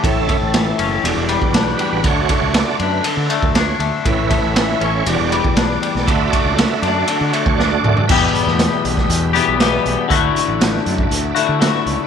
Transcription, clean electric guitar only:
X:1
M:4/4
L:1/8
Q:1/4=119
K:Edor
V:1 name="Clean electric guitar" clef=bass
A,, A, E, C E,, G, D G, | D, A, D, D D, A, D A, | A,, A, E, C E,, G, D G, | D, A, D, D D, A, D A, |
[E,,B,,E,G,B,G]4- [E,,B,,E,G,B,G] [E,,B,,E,G,B,G] [E,,B,,E,G,B,G]2 | [D,A,EF]4- [D,A,EF] [D,A,EF] [D,A,EF]2 |]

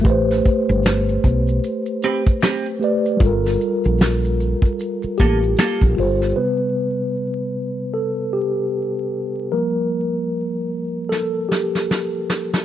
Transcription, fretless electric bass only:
X:1
M:4/4
L:1/16
Q:"Swing 16ths" 1/4=76
K:Aphr
V:1 name="Fretless electric bass" clef=bass
A,,,2 z G,,,3 =B,,,2 z8 | G,,,2 z B,,,4 z3 A,,,2 z B,,, G,,,2 | z16 | z16 |]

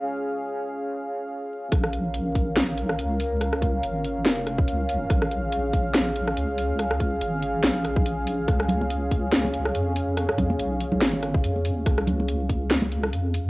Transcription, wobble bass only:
X:1
M:4/4
L:1/8
Q:"Swing 16ths" 1/4=142
K:Bbm
V:1 name="Wobble bass" clef=bass
z8 | B,,,6 D,,2- | D,,2 A,,,2 F,,,2 D,,2 | B,,,6 D,,2- |
D,,2 A,,,2 B,,,4 | D,,6 F,,2- | F,,2 _C,,2 A,,,2 F,,2 | D,,6 F,,2 |]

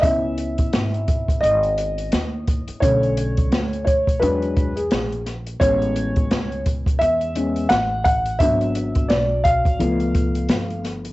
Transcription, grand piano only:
X:1
M:4/4
L:1/16
Q:"Swing 16ths" 1/4=86
K:C#phr
V:1 name="Grand piano"
e8 ^d8 | c6 c2 B3 G3 z2 | c6 z2 e4 f2 f2 | e4 d2 ^e8 z2 |]
V:2 name="Grand piano"
[B,CE]16 | [D,A,C]6 z2 [F,G,D]2 z6 | [G,B,C]8- [G,B,C]2 [G,B,C]2 z4 | [F,B,D]8 [^E,A,B,]8 |]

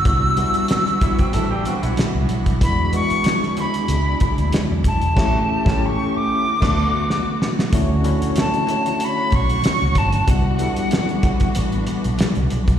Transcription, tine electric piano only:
X:1
M:4/4
L:1/16
Q:"Swing 16ths" 1/4=94
K:D
V:1 name="Tine electric piano"
[G,B,DEF] z [G,B,DEF]4- [G,B,DEF] z8 z | [^G,B,DEF] z [G,B,DEF]4- [G,B,DEF] z8 z | [A,CEG]2 z [A,CEG]2 z4 [A,B,DF]2 z4 z | [A,CDEF] z [A,CDEF]4- [A,CDEF] z8 z |
[G,B,DEF] z [G,B,DEA]4- [G,B,DEA] z8 z |]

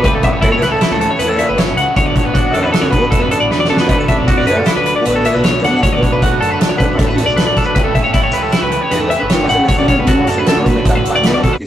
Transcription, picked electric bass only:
X:1
M:5/4
L:1/16
Q:1/4=155
K:D
V:1 name="Picked electric bass" clef=bass
C,,3 G,,,3 C,,2 z C,,2 z E,,3 G,,,3 C,, z | D,,3 A,,,3 E,,2 z D,,2 z F,,3 A,,, E,,2 D,,2 | z3 B,,,3 F,,2 z D,,2 z A,,,3 B,,,3 D,, z | D,,3 B,,,3 F,,2 z D,,2 z A,,,3 B,,,3 D,, z |
C,,3 G,,,3 C,,2 z C,,2 z E,,3 G,,,3 A,,, z | D,,3 C,,3 F,,2 z D,,2 z A,,,3 C,,3 D,, z |]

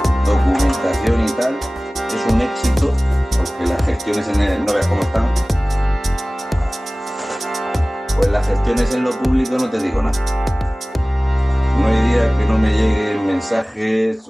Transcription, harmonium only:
X:1
M:4/4
L:1/16
Q:"Swing 16ths" 1/4=88
K:Cdor
V:1 name="Harmonium"
[G,CFB]8- [G,CFB]3 [G,CFB]4- [G,CFB] | [G,CFB]8- [G,CFB]3 [G,CFB]4- [G,CFB] | [G,CFA]8- [G,CFA]3 [G,CFA]4- [G,CFA] | [G,CFA]8- [G,CFA]3 [G,CFA]4- [G,CFA] |
[G,CFB]16 |]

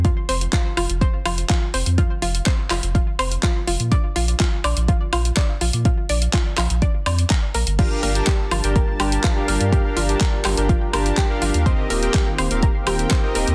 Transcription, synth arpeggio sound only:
X:1
M:4/4
L:1/16
Q:1/4=124
K:Gm
V:1 name="Synth arpeggio sound"
F z c2 F2 F z c2 F2 F z c2 | F2 F z c2 F2 F z c2 F2 F z | d2 F2 F z d2 F2 F z d2 F2 | F z d2 F2 F z d2 d2 b2 B z |
F z B2 G z F z B2 G z F z B2 | G z F z B2 G z F z B2 G z F z | c2 B z G z c2 B z G z c2 B z |]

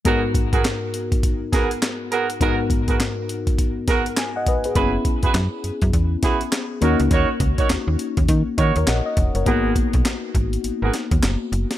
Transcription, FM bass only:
X:1
M:4/4
L:1/16
Q:"Swing 16ths" 1/4=102
K:G#m
V:1 name="FM bass" clef=bass
z16 | z16 | F,,,2 z F,, F,, z F,, F,, E,,2 z4 D,, C,, | D,, z C,, z D,, D,, z D,, D, z D, D,, A,,, z E,,, F,,, |
G,,,3 B,,, z2 G,,,2 G,,, G,,, z D,, F,,, z F,,, z |]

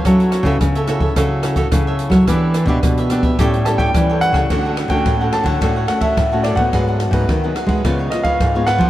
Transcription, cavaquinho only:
X:1
M:4/4
L:1/16
Q:1/4=108
K:D
V:1 name="Cavaquinho"
[FAce]2 [FAce] [FAce] z [Ace] [FAce] [Ace] [FAce]2 [FAce] [FAce] z [Ace]2 [Ace] | [DGBe]2 [DGBe] [DGBe] z [GBe] [DGBe] [GBe] [GAcg]2 [GAcg] [GAcg] z [Acg]2 [Acg] | [DAcf] [Acf] z [Acf]2 [Acf] [DAcf] [Acf] [DAcf] [Acf]2 [Acf]2 [Acf] [DAcf] [Acf] | [^D^GBf] [GBf] z [GBf]2 [GBf] [DGBf] [GBf] [^EBc^e] [Bce]2 [Bce]2 [Bce] [EBce] [ce] |]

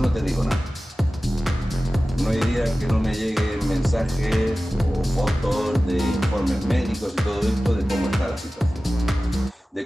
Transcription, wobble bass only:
X:1
M:4/4
L:1/16
Q:"Swing 16ths" 1/4=126
K:Cphr
V:1 name="Wobble bass" clef=bass
F,,, F,,, F,,,2 z6 E,,,4 F,,,2 | F,,,3 F,, F,,,3 F,,,3 z4 F,,,2- | F,,, F,,, F,,,2 A,,, F,,2 E,,,3 F,,,2 F,,,2 F,,2 | C,,3 C,, C,,3 C,,3 z4 C,,2- |
C,, C,, C,,2 z6 B,,,4 C,,2 |]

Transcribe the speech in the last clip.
no te digo nada. No hay día que no me lleguen mensajes o fotos de informes médicos y todo esto de cómo está la situación. ¿no? De